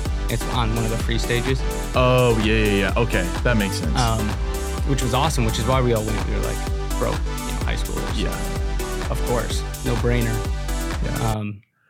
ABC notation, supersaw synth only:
X:1
M:4/4
L:1/16
Q:1/4=127
K:G
V:1 name="Supersaw synth"
[E,G,B,DG] z2 [E,G,B,DG]3 [E,G,B,DG]2 [E,G,B,DG] z [E,G,B,DF]2 z [E,G,B,DA]2 z | [B,DG] z2 [B,DG]3 [B,DG]2 [B,DG] z [B,DE]2 z [B,DA]2 z | [E,G,CDG] z2 [E,G,CDG]3 [E,G,CDG]2 [E,G,CDG] z [E,G,CDG] [E,G,CDG] z [E,G,CDA]3 | [B,DG] z2 [B,DG]3 [B,DG]2 [B,G] z [B,DE]2 z [B,DA]2 z |
[E,G,B,DG] z2 [E,G,B,DG]3 [E,G,B,DG]2 [E,G,B,DG] z [E,G,B,DF]2 z [E,G,B,DA]2 z | [B,DG] z2 [B,DG]3 [B,DG]2 [B,DG] z [B,DE]2 z [B,DA]2 z |]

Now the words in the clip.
it's on one of the free stages. Oh yeah, yeah, yeah. Okay, that makes sense. um, which was awesome. Which is why we all went. We were like broke, you know, high schoolers. So Yeah. we're like, of course, no brainer. yeah. Um,